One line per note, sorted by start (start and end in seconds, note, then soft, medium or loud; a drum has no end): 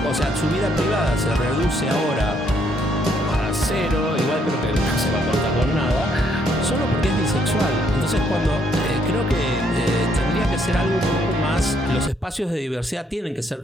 0.00 0.20 F3 medium
0.00 0.22 A#3 medium
0.00 0.23 A#3 medium
0.00 0.20 C#4 medium
0.00 0.21 C#4 medium
0.00 0.19 F4 medium
0.00 0.21 F4 medium
0.00 0.18 G5 loud
0.18 0.84 G#2 medium
0.18 0.82 F5 loud
0.18 kick loud
0.22 0.75 G#1 medium
0.22 0.77 D#3 medium
0.22 0.52 G#3 loud
0.22 0.51 A#3 medium
0.22 0.49 D#4 loud
0.22 crash loud
0.49 0.80 G#3 medium
0.49 0.81 A#3 medium
0.49 0.82 D#4 medium
0.49 ride medium
0.77 1.32 G#1 loud
0.77 1.35 D#3 medium
0.77 1.10 G#3 medium
0.77 snare loud
0.77 ride loud
0.77 tambourine loud
0.81 1.08 A#3 medium
0.81 1.06 D#4 loud
0.81 1.04 D#5 loud
1.05 1.39 D#4 medium
1.05 1.35 F5 medium
1.05 kick medium
1.05 ride medium
1.09 1.37 G#3 medium
1.09 1.38 A#3 medium
1.31 1.62 D#5 medium
1.36 1.62 G#1 medium
1.36 1.92 G#2 medium
1.36 1.91 D#3 loud
1.36 1.66 G#3 medium
1.36 1.65 A#3 loud
1.36 kick loud
1.36 ride loud
1.40 1.63 D#4 loud
1.59 1.96 D#4 medium
1.59 1.89 G5 medium
1.59 ride medium
1.64 1.93 G#3 medium
1.64 1.95 A#3 medium
1.64 kick medium
1.89 2.49 D#3 medium
1.89 2.18 G#5 loud
1.89 snare loud
1.89 ride loud
1.89 tambourine medium
1.94 2.22 G#3 medium
1.94 2.22 A#3 medium
1.94 2.20 D#4 medium
2.19 2.50 A#3 medium
2.19 2.51 D#4 medium
2.19 2.49 G#5 medium
2.19 kick medium
2.19 ride medium
2.24 2.49 G#3 soft
2.47 3.02 G#1 medium
2.47 3.06 G#2 medium
2.47 3.04 D#3 medium
2.47 2.79 G#3 medium
2.47 3.32 C#5 medium
2.47 kick loud
2.47 ride loud
2.51 2.77 A#3 loud
2.51 2.75 D#4 loud
2.76 3.05 G#3 medium
2.76 3.07 A#3 medium
2.76 3.07 D#4 medium
2.76 ride medium
3.04 3.60 G#1 medium
3.04 3.60 D#3 medium
3.04 3.34 G#3 medium
3.04 3.32 A#3 medium
3.04 snare loud
3.04 ride loud
3.04 tambourine loud
3.08 3.30 D#4 medium
3.32 3.61 G#3 medium
3.32 3.62 A#3 medium
3.32 3.62 D#4 medium
3.32 4.43 D#5 medium
3.32 kick medium
3.32 ride medium
3.60 3.89 G#1 medium
3.60 4.18 G#2 medium
3.60 4.17 D#3 medium
3.60 3.91 G#3 medium
3.60 3.89 A#3 medium
3.60 3.87 D#4 medium
3.60 kick loud
3.60 ride loud
3.88 4.17 G#3 medium
3.88 4.19 A#3 medium
3.88 4.20 D#4 medium
3.88 kick medium
3.88 ride medium
4.18 4.74 D#3 medium
4.18 4.47 G#3 medium
4.18 4.46 A#3 medium
4.18 4.44 D#4 medium
4.18 snare loud
4.18 ride medium
4.18 tambourine medium
4.45 4.75 G#3 medium
4.45 4.74 A#3 medium
4.45 4.73 D#4 medium
4.45 snare medium
4.63 floor tom medium
4.74 5.30 D#1 medium
4.74 5.18 D#2 medium
4.74 5.18 A#2 medium
4.74 4.91 D#3 medium
4.74 4.91 G3 loud
4.74 4.89 A#3 loud
4.74 4.89 D#4 medium
4.74 5.32 G5 loud
4.74 kick loud
4.74 crash loud
4.74 crash medium
4.89 5.20 D#3 medium
4.89 5.19 G3 medium
4.89 5.17 A#3 medium
4.89 5.16 D#4 medium
5.06 5.22 D#3 medium
5.06 5.22 G3 medium
5.06 5.20 A#3 medium
5.06 crash medium
5.10 5.20 D#4 medium
5.17 5.32 G3 medium
5.17 5.33 A#3 medium
5.17 5.34 D#4 medium
5.17 snare soft
5.21 5.31 D#3 medium
5.31 5.87 D#1 medium
5.31 5.89 D#2 loud
5.31 5.89 A#2 loud
5.31 5.57 D#3 loud
5.31 5.59 G3 loud
5.31 5.60 A#3 loud
5.31 5.61 D#4 loud
5.31 6.71 F5 loud
5.31 snare loud
5.31 tambourine loud
5.31 crash medium
5.58 5.75 D#3 medium
5.58 5.74 G3 medium
5.58 5.74 A#3 medium
5.58 5.72 D#4 medium
5.58 kick medium
5.62 crash medium
5.73 6.05 D#3 medium
5.73 6.04 G3 medium
5.73 6.03 A#3 medium
5.73 6.01 D#4 medium
5.91 6.44 D#1 loud
5.91 kick medium
5.91 crash medium
6.02 6.16 D#3 medium
6.02 6.17 G3 medium
6.02 6.18 A#3 medium
6.02 6.19 D#4 medium
6.17 6.33 D#3 medium
6.17 6.32 G3 medium
6.17 6.31 A#3 loud
6.17 6.30 D#4 medium
6.17 kick medium
6.17 crash medium
6.31 6.45 D#3 medium
6.31 6.46 G3 medium
6.31 6.47 A#3 medium
6.31 6.47 D#4 medium
6.45 7.00 D#1 medium
6.45 7.01 D#2 loud
6.45 7.01 A#2 medium
6.45 6.72 D#3 medium
6.45 6.74 G3 loud
6.45 6.75 A#3 loud
6.45 6.76 D#4 loud
6.45 snare loud
6.45 tambourine loud
6.45 crash medium
6.62 6.75 D#3 medium
6.62 6.75 G3 medium
6.62 6.76 A#3 medium
6.62 6.77 D#4 medium
6.74 6.90 D#3 medium
6.74 6.89 G3 medium
6.74 6.88 A#3 medium
6.74 6.87 D#4 medium
6.74 crash medium
6.88 7.03 D#3 medium
6.88 7.02 G3 medium
6.88 7.02 A#3 medium
6.88 7.01 D#4 medium
7.03 7.57 G#1 medium
7.03 7.46 G#2 medium
7.03 7.47 D#3 loud
7.03 7.21 G#3 loud
7.03 7.19 C4 loud
7.03 7.30 G#5 loud
7.03 kick loud
7.03 crash loud
7.07 7.17 D#4 loud
7.18 7.49 G#3 medium
7.18 7.47 C4 medium
7.18 7.45 D#4 medium
7.30 7.60 D#3 medium
7.30 7.49 G#3 medium
7.30 7.47 C4 medium
7.30 7.84 G5 loud
7.30 crash medium
7.35 7.45 D#4 medium
7.46 7.62 G#3 medium
7.46 7.62 C4 medium
7.46 7.62 D#4 medium
7.46 snare soft
7.60 8.14 G#1 medium
7.60 8.17 G#2 loud
7.60 7.86 D#3 loud
7.60 7.88 G#3 loud
7.60 7.89 C4 loud
7.60 7.90 D#4 loud
7.60 snare loud
7.60 tambourine loud
7.60 crash medium
7.84 8.31 D#3 medium
7.84 8.13 F5 medium
7.88 8.04 G#3 medium
7.88 8.02 C4 medium
7.88 8.00 D#4 medium
7.88 kick medium
7.88 crash medium
8.01 8.33 G#3 medium
8.01 8.31 C4 medium
8.01 8.29 D#4 medium
8.14 8.71 G#1 medium
8.14 8.42 G#5 loud
8.14 kick medium
8.14 crash medium
8.30 8.45 G#3 medium
8.30 8.45 C4 medium
8.30 8.46 D#4 medium
8.43 8.73 D#3 medium
8.43 8.63 G#3 medium
8.43 8.60 C4 medium
8.43 8.98 G#5 medium
8.43 kick medium
8.43 crash medium
8.48 8.58 D#4 medium
8.60 8.75 G#3 medium
8.60 8.75 C4 medium
8.60 8.76 D#4 medium
8.72 9.27 G#1 medium
8.72 9.29 G#2 medium
8.72 9.01 D#3 medium
8.72 9.03 G#3 loud
8.72 9.03 C4 loud
8.72 snare loud
8.72 tambourine loud
8.72 crash medium
8.77 9.04 D#4 medium
8.89 9.04 G#3 medium
8.89 9.03 C4 medium
8.89 9.05 D#4 medium
9.02 9.29 D#3 medium
9.02 9.21 G#3 medium
9.02 9.18 C4 medium
9.02 9.16 D#4 medium
9.02 crash medium
9.18 9.32 G#3 medium
9.18 9.31 C4 medium
9.18 9.30 D#4 medium
9.30 9.84 A#1 medium
9.30 9.73 A#2 loud
9.30 9.74 F3 loud
9.30 9.48 A#3 loud
9.30 9.46 C#4 medium
9.30 9.43 F4 loud
9.30 9.59 C6 loud
9.30 kick loud
9.30 crash loud
9.45 9.74 A#3 medium
9.45 9.73 C#4 medium
9.45 9.70 F4 medium
9.59 9.87 F3 medium
9.59 9.76 A#3 medium
9.59 9.74 C#4 medium
9.59 9.72 F4 medium
9.59 10.18 A#5 medium
9.59 crash medium
9.72 9.88 A#3 medium
9.72 9.88 C#4 medium
9.72 9.89 F4 medium
9.72 snare soft
9.86 10.41 A#1 medium
9.86 10.44 A#2 loud
9.86 10.13 F3 loud
9.86 10.16 A#3 loud
9.86 10.17 C#4 loud
9.86 10.17 F4 loud
9.86 snare loud
9.86 tambourine medium
9.86 crash medium
10.15 10.58 F3 medium
10.15 10.32 A#3 medium
10.15 10.31 C#4 medium
10.15 10.29 F4 medium
10.15 10.42 G5 medium
10.15 kick medium
10.15 crash medium
10.30 10.60 A#3 medium
10.30 10.59 C#4 medium
10.30 10.56 F4 medium
10.43 10.98 A#1 medium
10.43 11.25 G#5 medium
10.43 kick medium
10.43 crash medium
10.57 10.73 A#3 medium
10.57 10.74 C#4 medium
10.57 10.74 F4 medium
10.72 11.00 F3 medium
10.72 10.90 A#3 medium
10.72 10.88 C#4 loud
10.72 10.85 F4 medium
10.72 kick medium
10.72 crash medium
10.86 11.01 A#3 medium
10.86 11.02 C#4 medium
10.86 11.02 F4 medium
11.00 11.56 G#1 medium
11.00 11.56 A#2 medium
11.00 11.29 F3 medium
11.00 11.31 A#3 medium
11.00 11.32 C#4 medium
11.00 11.32 F4 medium
11.00 snare loud
11.00 tambourine medium
11.00 crash medium
11.16 11.31 A#3 medium
11.16 11.33 C#4 medium
11.16 11.32 F4 medium
11.30 11.57 F3 medium
11.30 11.47 A#3 medium
11.30 11.46 C#4 medium
11.30 11.43 F4 medium
11.30 crash medium
11.44 11.59 A#3 medium
11.44 11.60 C#4 medium
11.44 11.57 F4 medium
11.57 12.08 C#2 medium
11.57 12.01 C#3 medium
11.57 12.01 G#3 loud
11.57 11.74 C#4 loud
11.57 11.73 F4 loud
11.57 11.71 G#4 loud
11.57 11.86 G5 loud
11.57 kick loud
11.57 crash medium
11.72 12.03 C#4 medium
11.72 12.01 F4 medium
11.72 11.99 G#4 medium
11.86 12.08 G#3 medium
11.86 12.04 C#4 medium
11.86 12.02 F4 medium
11.86 12.01 G#4 medium
11.86 12.08 F5 medium
11.86 crash medium
12.01 12.08 C#4 medium
12.01 12.08 F4 medium
12.01 12.08 G#4 medium